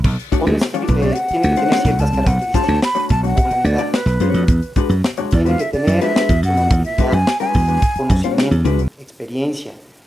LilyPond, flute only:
\new Staff \with { instrumentName = "Flute" } { \time 4/4 \key b \dorian \tempo 4 = 108 r4. b'16 d''16 fis''4. a''8 | fis''8 a''8 b''8 a''16 fis''8. d''8 b'4~ | b'8 r4 d''16 eis''16 e''16 d''8 e''8. fis''8~ | fis''16 e''8 gis''8 gis''4. r4 r16 | }